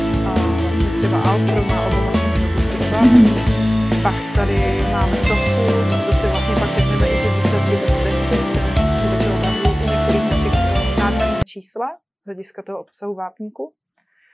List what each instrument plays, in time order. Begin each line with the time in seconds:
Already playing: fingered electric bass A1, twelve-string acoustic guitar A2 E3 A3 C#4 E4 A4, overdriven electric guitar E3 A3 C#4 E4, tonewheel organ A3 C#4 E4, clean electric guitar E4
0.13 overdriven electric guitar E3, kick, ride
0.35 fingered electric bass E2, twelve-string acoustic guitar A2 E3 A3 C#4 E4 A4, snare, ride
0.47 twelve-string acoustic guitar A3 C#4 E4 A4
0.58 twelve-string acoustic guitar A3 C#4 E4, ride
0.62 twelve-string acoustic guitar A4
0.71 twelve-string acoustic guitar A3 C#4 E4 A4
0.80 overdriven electric guitar E3, kick, ride
0.92 twelve-string acoustic guitar A3 C#4 E4 A4
1.02 fingered electric bass A2, twelve-string acoustic guitar A3 C#4 E4 A4, ride
1.15 twelve-string acoustic guitar A3 C#4 E4 A4
1.24 fingered electric bass A2, twelve-string acoustic guitar A2 E3 A3 C#4 E4 A4, snare, ride
1.47 twelve-string acoustic guitar A3 C#4 E4, clean electric guitar A4 F#5, ride
1.58 twelve-string acoustic guitar A3 C#4 E4 A4, kick
1.69 fingered electric bass A1, twelve-string acoustic guitar A2 E3 A3 C#4 E4 A4, clean electric guitar C#5 E5, kick, ride
1.91 overdriven electric guitar E3, clean electric guitar G4 B4, kick, ride
2.13 fingered electric bass E2, twelve-string acoustic guitar A2 E3 A3 C#4 E4 A4, clean electric guitar C#5, snare, ride
2.23 twelve-string acoustic guitar A3 C#4 E4 A4
2.35 twelve-string acoustic guitar A3 C#4 E4 A4, kick, ride
2.58 overdriven electric guitar E3, kick, snare
2.68 twelve-string acoustic guitar A3 C#4 E4 A4, snare
2.78 fingered electric bass F#1, twelve-string acoustic guitar A3 C#4 E4 A4, snare
2.92 snare
3.01 fingered electric bass G1, twelve-string acoustic guitar A2 E3 A3 C#4 E4 A4, snare
3.14 snare
3.23 fingered electric bass A1, twelve-string acoustic guitar A3 C#4 E4 A4, snare
3.36 twelve-string acoustic guitar A3 C#4 E4 A4, snare
3.45 fingered electric bass A1, twelve-string acoustic guitar A2 E3 A3 C#4 E4 A4, tonewheel organ A3 C#4 E4 A4, kick, crash
3.69 crash
3.79 twelve-string acoustic guitar A3 C#4 E4 A4
3.91 twelve-string acoustic guitar A2 E3 A3 C#4 E4 A4, snare, crash
4.03 twelve-string acoustic guitar A3 C#4 E4 A4
4.12 overdriven electric guitar A3, crash
4.34 fingered electric bass G1, overdriven electric guitar G2, twelve-string acoustic guitar G3 D4 F4 B4, tonewheel organ B3 D4 F4 G4, kick, crash
4.46 twelve-string acoustic guitar D4 F4 B4
4.57 twelve-string acoustic guitar G3 D4 F4, overdriven electric guitar B3, kick, crash
4.61 twelve-string acoustic guitar B4
4.69 twelve-string acoustic guitar D4 F4 B4
4.79 overdriven electric guitar F3, twelve-string acoustic guitar G3 D4 F4 B4, kick
5.01 twelve-string acoustic guitar G3 D4 F4 B4, kick
5.13 twelve-string acoustic guitar D4 F4 B4, snare
5.23 fingered electric bass C2, twelve-string acoustic guitar C3 E3 G3 D4 E4 C5, overdriven electric guitar C4 G4, tonewheel organ C4 D4 E4 G4, clean electric guitar C5, kick, crash
5.46 fingered electric bass G2, twelve-string acoustic guitar G3 D4 E4 C5, ride
5.68 twelve-string acoustic guitar C3 E3 G3 D4 E4 C5, snare, ride
5.89 twelve-string acoustic guitar G3 D4 E4 C5, overdriven electric guitar C4 G4, clean electric guitar E5, ride
6.00 twelve-string acoustic guitar G3 D4 E4 C5
6.10 fingered electric bass C2, overdriven electric guitar E3 G3 C4 G4, kick, ride
6.33 twelve-string acoustic guitar G3 D4 E4 C5, overdriven electric guitar C4 G4, clean electric guitar D5, ride
6.56 twelve-string acoustic guitar C3 E3 G3 D4 E4 C5, overdriven electric guitar C4 G4, snare, ride
6.77 fingered electric bass C3, twelve-string acoustic guitar G3 D4 E4 C5, overdriven electric guitar C4 G4, clean electric guitar D5, kick, ride
6.90 twelve-string acoustic guitar G3 D4 E4 C5
7.00 fingered electric bass C2, twelve-string acoustic guitar C3 E3 G3 D4 E4 C5, overdriven electric guitar C4 G4, clean electric guitar C5, kick, ride
7.22 fingered electric bass G2, twelve-string acoustic guitar G3 D4 E4 C5, ride
7.44 twelve-string acoustic guitar C3 E3 G3 D4 E4 C5, snare, ride
7.66 twelve-string acoustic guitar G3 D4 E4 C5, overdriven electric guitar C4 G4, ride
7.78 twelve-string acoustic guitar G3 D4 E4 C5
7.87 fingered electric bass C2, overdriven electric guitar E3 G3 C4 G4, kick, ride
8.10 twelve-string acoustic guitar G3 D4 E4 C5, overdriven electric guitar C4 G4, ride
8.22 snare
8.31 twelve-string acoustic guitar C3 E3 G3 D4 E4 C5, overdriven electric guitar C4 G4, snare, ride
8.54 fingered electric bass C2, twelve-string acoustic guitar G3 D4 E4 C5, overdriven electric guitar C4 G4, kick, ride
8.65 twelve-string acoustic guitar G3 D4 E4 C5
8.76 fingered electric bass D2, twelve-string acoustic guitar D3 A3 E4 F#4 A4, tonewheel organ A3 D4 E4 F#4, overdriven electric guitar D4, clean electric guitar E5, kick, ride
8.98 fingered electric bass A1, twelve-string acoustic guitar A3 E4 F#4, ride
9.03 twelve-string acoustic guitar A4
9.20 twelve-string acoustic guitar D3 A3 E4 F#4 A4, snare, ride
9.42 twelve-string acoustic guitar A3 E4 F#4 A4, overdriven electric guitar D4, clean electric guitar F#5, ride
9.54 twelve-string acoustic guitar E4 F#4 A4
9.65 fingered electric bass D2, overdriven electric guitar D3 A3 D4 F#4, clean electric guitar F#5, kick, ride
9.87 twelve-string acoustic guitar A3 E4 F#4 A4, overdriven electric guitar D4, clean electric guitar E5, ride
9.98 snare
10.09 twelve-string acoustic guitar D3 A3 E4 F#4 A4, overdriven electric guitar D4, snare, ride
10.31 fingered electric bass D2, twelve-string acoustic guitar A3 E4 F#4 A4, overdriven electric guitar D4, clean electric guitar D5, kick, ride
10.42 twelve-string acoustic guitar E4 F#4 A4
10.53 overdriven electric guitar F2 C3, fingered electric bass F2, twelve-string acoustic guitar F3 A3 C4 F4 A4, tonewheel organ A3 C4 F4 A4, clean electric guitar F5, kick, ride
10.75 fingered electric bass C2, twelve-string acoustic guitar A3 C4 F4 A4, clean electric guitar D5, kick, ride
10.97 twelve-string acoustic guitar F3 A3 C4 F4 A4, snare, ride
11.18 overdriven electric guitar F3, twelve-string acoustic guitar A3 C4 F4 A4, clean electric guitar E5, ride
11.30 twelve-string acoustic guitar C4 F4 A4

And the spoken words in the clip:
A vlastně třeba Alpro má obohacené jogurty o vápník. Mm-hmm. Pak tady máme tofu, a to si vlastně pak řekneme i ty výsledky toho testu, které, kde jsou opravdu u některých značek uh, nádherné čísla z hlediska toho obsahu vápníku.